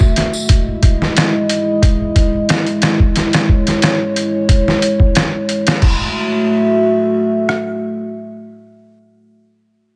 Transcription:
0.00 0.45 A3 medium
0.00 0.45 F#4 medium
0.00 0.45 E5 medium
0.00 kick medium
0.16 snare soft
0.16 closed hi-hat medium
0.33 tambourine medium
0.48 5.78 G#3 medium
0.48 5.78 E4 medium
0.48 3.13 D#5 medium
0.48 kick loud
0.48 closed hi-hat medium
0.83 kick medium
0.83 closed hi-hat medium
1.02 snare soft
1.17 snare loud
1.17 closed hi-hat medium
1.49 closed hi-hat medium
1.82 kick loud
1.82 closed hi-hat medium
2.16 kick medium
2.16 closed hi-hat medium
2.49 snare loud
2.49 closed hi-hat medium
2.67 closed hi-hat soft
2.82 snare medium
2.82 closed hi-hat medium
3.00 kick medium
3.15 5.79 C#5 medium
3.15 snare soft
3.15 closed hi-hat medium
3.33 snare medium
3.33 closed hi-hat medium
3.49 kick medium
3.67 snare soft
3.67 closed hi-hat medium
3.82 snare loud
3.82 closed hi-hat medium
4.16 closed hi-hat medium
4.49 kick medium
4.49 closed hi-hat medium
4.68 snare soft
4.82 closed hi-hat medium
5.00 kick medium
5.15 snare medium
5.15 closed hi-hat medium
5.49 closed hi-hat medium
5.67 snare medium
5.67 closed hi-hat medium
5.81 9.25 A3 medium
5.81 9.25 F#4 medium
5.81 9.24 E5 medium
5.81 kick medium
5.81 crash medium
7.49 cross-stick medium

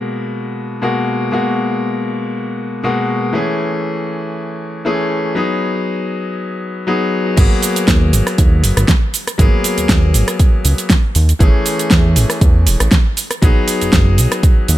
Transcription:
0.00 0.79 B2 medium
0.00 0.79 G#3 medium
0.00 0.79 A#3 medium
0.00 0.80 F#4 medium
0.82 1.29 B2 medium
0.82 1.30 G#3 medium
0.82 1.30 A#3 medium
0.82 1.30 F#4 medium
1.31 2.80 B2 medium
1.31 2.81 G#3 medium
1.31 2.81 A#3 medium
1.31 2.81 F#4 medium
2.83 3.31 B2 medium
2.83 3.31 G#3 medium
2.83 3.31 A#3 medium
2.83 3.32 F#4 medium
3.33 4.82 E3 medium
3.33 4.82 A3 medium
3.33 4.82 C#4 medium
3.33 4.83 G#4 medium
4.85 5.33 E3 medium
4.85 5.33 A3 medium
4.85 5.33 C#4 medium
4.85 5.33 G#4 medium
5.35 6.84 F#3 medium
5.35 6.84 B3 medium
5.35 6.84 D#4 medium
5.35 6.85 G#4 medium
6.87 7.34 F#3 medium
6.87 7.35 B3 medium
6.87 7.35 D#4 medium
6.87 7.35 G#4 medium
7.37 7.47 G#1 loud
7.37 8.85 F#3 medium
7.37 8.86 A#3 medium
7.37 8.86 B3 medium
7.37 8.86 G#4 loud
7.37 kick loud
7.37 closed hi-hat medium
7.37 crash loud
7.37 cabasa soft
7.63 open hi-hat loud
7.63 cabasa medium
7.76 closed hi-hat medium
7.76 cabasa soft
7.88 8.14 D#2 medium
7.88 kick loud
7.88 snare loud
7.88 closed hi-hat medium
7.88 cabasa soft
8.13 8.22 G#1 loud
8.13 open hi-hat loud
8.13 cabasa medium
8.27 cross-stick medium
8.27 open hi-hat medium
8.27 cabasa soft
8.38 8.65 D#2 loud
8.38 kick loud
8.38 closed hi-hat medium
8.38 cabasa soft
8.63 8.73 F#1 medium
8.63 open hi-hat loud
8.63 cabasa medium
8.77 8.85 G#1 loud
8.77 cross-stick medium
8.77 closed hi-hat medium
8.77 cabasa soft
8.88 kick loud
8.88 snare loud
8.88 closed hi-hat medium
8.88 cabasa soft
9.14 open hi-hat loud
9.14 cabasa medium
9.27 cross-stick medium
9.27 closed hi-hat medium
9.27 cabasa soft
9.38 9.48 G#1 loud
9.38 10.87 F#3 medium
9.38 10.87 A#3 medium
9.38 10.88 B3 medium
9.38 10.88 G#4 loud
9.38 kick loud
9.38 closed hi-hat medium
9.38 cabasa soft
9.64 open hi-hat loud
9.64 cabasa medium
9.78 9.87 D#2 soft
9.78 closed hi-hat medium
9.78 cabasa soft
9.89 10.16 D#2 medium
9.89 kick loud
9.89 snare loud
9.89 closed hi-hat medium
9.89 cabasa soft
10.14 10.24 G#1 loud
10.14 open hi-hat loud
10.14 cabasa medium
10.28 cross-stick medium
10.28 closed hi-hat medium
10.28 cabasa soft
10.39 kick loud
10.39 closed hi-hat medium
10.39 cabasa soft
10.65 10.74 C#2 medium
10.65 open hi-hat loud
10.65 cabasa medium
10.78 closed hi-hat medium
10.78 cabasa soft
10.90 kick loud
10.90 snare loud
10.90 closed hi-hat medium
10.90 cabasa soft
11.15 11.33 D#2 medium
11.15 open hi-hat loud
11.15 cabasa medium
11.29 closed hi-hat medium
11.29 cabasa soft
11.39 11.50 A1 loud
11.39 12.88 E3 medium
11.39 12.89 A3 medium
11.39 12.89 C#4 medium
11.39 12.89 G#4 loud
11.39 kick loud
11.39 closed hi-hat medium
11.39 cabasa soft
11.66 open hi-hat loud
11.66 cabasa medium
11.79 closed hi-hat medium
11.79 cabasa soft
11.91 12.18 E2 medium
11.91 kick loud
11.91 snare loud
11.91 closed hi-hat soft
11.91 cabasa soft
12.16 12.26 A1 loud
12.16 open hi-hat loud
12.16 cabasa medium
12.30 cross-stick medium
12.30 open hi-hat medium
12.30 cabasa soft
12.41 12.69 E2 loud
12.41 kick loud
12.41 closed hi-hat soft
12.41 cabasa soft
12.67 12.76 E1 medium
12.67 open hi-hat loud
12.67 cabasa medium
12.80 12.88 A1 medium
12.80 cross-stick medium
12.80 closed hi-hat medium
12.80 cabasa soft
12.91 kick loud
12.91 snare loud
12.91 closed hi-hat medium
12.91 cabasa soft
13.17 open hi-hat loud
13.17 cabasa medium
13.31 cross-stick medium
13.31 closed hi-hat medium
13.31 cabasa soft
13.42 13.52 B1 loud
13.42 14.77 F#3 medium
13.42 14.77 B3 medium
13.42 14.77 D#4 medium
13.42 14.77 G#4 loud
13.42 kick loud
13.42 closed hi-hat soft
13.42 cabasa soft
13.68 open hi-hat loud
13.68 cabasa medium
13.81 13.91 F#1 soft
13.81 closed hi-hat medium
13.81 cabasa soft
13.93 14.20 F#1 medium
13.93 kick loud
13.93 snare loud
13.93 closed hi-hat medium
13.93 cabasa soft
14.18 14.27 B1 loud
14.18 open hi-hat loud
14.18 cabasa medium
14.32 cross-stick medium
14.32 closed hi-hat medium
14.32 cabasa soft
14.43 kick loud
14.43 closed hi-hat soft
14.43 cabasa soft
14.68 14.77 D#2 medium
14.68 open hi-hat loud
14.68 cabasa medium

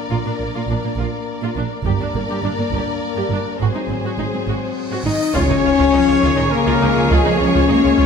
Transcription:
0.00 1.81 A#3 soft
0.00 1.81 D4 soft
0.00 1.81 A#4 soft
0.00 1.82 D5 soft
0.11 0.17 A#1 soft
0.11 0.17 A#2 medium
0.11 0.17 F4 soft
0.25 0.31 A#2 soft
0.25 0.32 D4 soft
0.39 0.45 A#1 soft
0.39 0.45 A#2 soft
0.39 0.47 A#3 soft
0.55 0.61 A#2 medium
0.55 0.61 F4 soft
0.69 0.75 A#1 soft
0.69 0.75 A#2 soft
0.69 0.76 D4 soft
0.83 0.89 A#2 soft
0.83 0.90 A#3 soft
0.98 1.03 A#1 medium
0.98 1.04 A#2 medium
0.98 1.05 F4 soft
1.42 1.48 A#2 medium
1.42 1.48 F4 medium
1.56 1.62 A#1 soft
1.56 1.62 A#2 soft
1.56 1.62 D4 soft
1.84 1.91 G1 medium
1.84 1.91 G2 medium
1.84 3.56 A#3 medium
1.84 3.56 D4 medium
1.84 1.91 G4 medium
1.84 3.56 A#4 medium
1.84 3.57 D5 medium
1.84 taiko soft
1.99 2.05 G2 soft
1.99 2.06 D4 soft
2.14 2.20 G1 soft
2.14 2.20 G2 soft
2.14 2.21 A#3 soft
2.28 2.34 G2 medium
2.28 2.36 G4 medium
2.42 2.49 G1 soft
2.42 2.48 G2 soft
2.42 2.50 D4 soft
2.57 2.63 G2 soft
2.57 2.64 A#3 soft
2.72 2.78 G1 medium
2.72 2.78 G2 medium
2.72 2.79 G4 medium
2.72 taiko soft
3.15 3.21 G2 soft
3.15 3.23 G4 soft
3.29 3.37 G1 soft
3.29 3.35 G2 soft
3.29 3.38 D4 soft
3.59 3.66 G#1 soft
3.59 3.65 G#2 soft
3.59 5.05 F#3 soft
3.59 5.03 C4 soft
3.59 3.66 F#4 soft
3.59 5.14 G#4 soft
3.59 5.03 C5 soft
3.59 cymbal swell soft
3.73 3.79 G#2 soft
3.73 3.81 D#4 soft
3.88 3.95 G#1 soft
3.88 3.94 G#2 soft
3.88 3.95 C4 soft
4.02 4.08 G#2 soft
4.02 4.10 F#4 soft
4.18 4.24 G#1 soft
4.18 4.24 G#2 soft
4.18 4.24 D#4 soft
4.32 4.38 G#2 soft
4.32 4.39 C4 soft
4.47 4.53 G#1 soft
4.47 4.53 G#2 soft
4.47 4.54 F#4 soft
4.90 4.96 G#2 soft
4.90 4.97 F#4 soft
5.04 5.11 G#1 soft
5.04 5.11 G#2 soft
5.04 5.32 D#4 medium
5.04 5.11 D#4 soft
5.04 5.33 D#5 medium
5.34 5.41 C#2 medium
5.34 6.19 C#3 medium
5.34 8.05 F3 medium
5.34 8.05 G#3 medium
5.34 6.34 C#4 loud
5.34 5.41 F4 medium
5.34 8.05 G#4 medium
5.34 6.51 C#5 medium
5.34 8.05 C#5 medium
5.34 6.52 C#5 loud
5.34 taiko loud
5.34 impact medium
5.49 5.55 C#2 medium
5.49 5.56 D#4 medium
5.64 5.70 C#2 medium
5.64 5.70 F4 medium
5.78 5.84 C#2 medium
5.78 5.84 F4 medium
5.78 taiko medium
5.93 5.99 C#2 medium
5.93 6.20 F3 medium
5.93 5.99 D#4 medium
6.07 6.14 C#2 medium
6.07 6.13 F4 medium
6.22 6.29 C#2 medium
6.22 6.51 D#3 medium
6.22 6.28 F4 medium
6.22 taiko medium
6.37 6.44 C#2 medium
6.37 6.43 D#4 medium
6.37 taiko low-mid medium
6.51 7.10 C#3 medium
6.51 7.08 A#3 loud
6.51 7.10 A#4 medium
6.67 6.73 C#2 medium
6.67 6.72 F4 medium
6.81 6.87 C#2 medium
6.81 6.87 D#4 medium
6.96 7.02 C#2 medium
6.96 7.02 F4 medium
7.10 7.16 C#2 medium
7.10 7.68 F3 medium
7.10 7.39 G#3 medium
7.10 7.16 F4 medium
7.10 7.39 G#4 medium
7.10 taiko medium
7.25 7.31 C#2 medium
7.25 7.31 D#4 soft
7.39 7.45 C#2 medium
7.39 8.05 C#4 loud
7.39 7.45 F4 medium
7.39 8.05 C#5 medium
7.54 7.60 C#2 medium
7.54 7.60 F4 medium
7.54 taiko medium
7.68 7.74 C#2 medium
7.68 7.96 A#3 medium
7.68 7.74 D#4 medium
7.83 7.89 C#2 medium
7.83 7.89 F4 medium
7.97 8.04 C#2 medium
7.97 8.05 G#3 medium
7.97 8.03 F4 medium
7.97 taiko medium

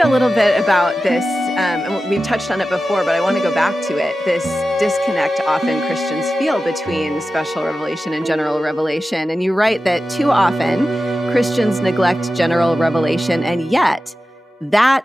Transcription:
0.04 0.88 B2 medium
0.04 0.56 F#4 soft
0.04 1.10 D5 medium
0.55 1.09 E4 soft
1.08 1.91 B3 soft
1.08 2.16 D4 soft
1.08 1.91 F#5 medium
1.90 2.18 E5 medium
2.17 3.07 D2 medium
2.17 2.74 F#4 soft
2.17 3.88 D5 medium
2.73 3.29 A4 soft
3.28 4.17 B3 soft
3.28 4.46 B4 soft
3.86 5.61 C#5 medium
4.44 5.39 E2 soft
4.44 6.85 G4 medium
5.62 6.56 B3 soft
5.62 6.55 C#5 medium
6.54 6.89 B4 soft
6.86 7.96 F#2 soft
6.86 8.23 F#4 soft
6.86 8.21 A#4 soft
8.21 9.36 E4 soft
8.21 8.95 A#4 soft
9.66 13.43 B2 soft
9.66 13.42 F#4 soft
9.66 13.40 B4 soft
9.66 13.42 D5 soft

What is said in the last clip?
a little bit about this, um, and we've touched on it before, but I want to go back to it. This disconnect often Christians feel between special revelation and general revelation, and you write that too often Christians neglect general revelation, and yet that